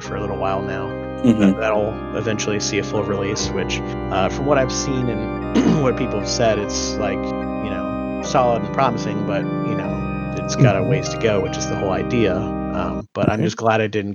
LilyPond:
<<
  \new Staff \with { instrumentName = "Pipe organ" } { \time 4/4 \key c \minor \tempo 4 = 74 g'4 c''4 aes'4. bes'8 | b'4. c''8 d''8 ees''4 d''8 | c''4 ees''4 b'4. d''8 | ees''4. f''8 g''8 r4. | }
  \new Staff \with { instrumentName = "Pipe organ" } { \clef bass \time 4/4 \key c \minor <c, c c' ees'>2 <c, c aes d' f'>2 | <b,, b, g d' f'>1 | <c, c g c' ees'>2 <d f g d'>2 | <c, c ees g ees'>1 | }
>>